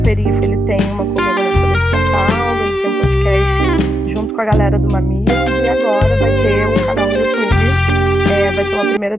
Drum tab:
HH |xxxxxxxx|xxxxxxxx|xxxxxxxx|
SD |--o---o-|--o---o-|--o---o-|
BD |o---o---|o---o---|o---o---|